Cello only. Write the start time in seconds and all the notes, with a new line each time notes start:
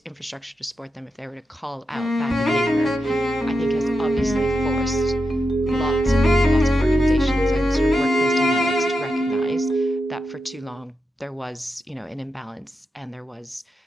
1.91 A#3
2.30 C#4
2.48 F4
2.67 D#4
2.85 C#4
3.04 C4
3.41 A#3
4.16 G#3
4.36 C4
5.67 C4
6.06 C#4
6.26 F4
6.44 D#4
6.62 C#4
6.80 D#4
6.99 D#4
7.18 C#4
7.27 C4
7.55 C#4
7.74 D#4
7.94 F4